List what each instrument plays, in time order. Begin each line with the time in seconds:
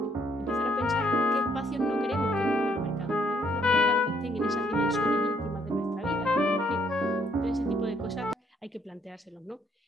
0.15 grand piano C#2
0.47 grand piano A#3 C#4 D#4 F4, trumpet G#4
0.80 grand piano G#1, trumpet A#4
1.01 trumpet G#4
1.12 grand piano A#3 C#4 D#4 F4
1.45 grand piano C2
1.78 grand piano A3 A#3 C4 D4 E4, trumpet G4
2.11 grand piano G1 G2, trumpet A4
2.33 trumpet G4
2.44 grand piano A3 A#3 C4 D4 E4
2.76 grand piano B1 D#3
3.09 grand piano G#3 B3 D#4, trumpet G#4
3.42 grand piano F#1, trumpet A#4
3.62 trumpet B4
3.74 grand piano G#3 B3 D#4
4.07 grand piano F2
4.39 grand piano G#3 A#3 D#4 F4 G4, trumpet G#4
4.72 grand piano A#1 D3, trumpet A#4
4.93 trumpet G#4
5.05 grand piano G#3 A#3 D4
5.38 grand piano D#2
5.70 grand piano G3 D4 D#4 F4
6.03 grand piano A#1, trumpet A#4
6.25 trumpet C5
6.36 grand piano G3 D4 D#4 F4, trumpet D5
6.59 trumpet A#4
6.69 grand piano F#2
6.90 trumpet C#5
7.01 grand piano G3 A#3 E4 F#4
7.33 grand piano C#2 C#3
7.66 grand piano G3 A#3 E4 F#4
7.99 grand piano B1
8.22 trumpet A4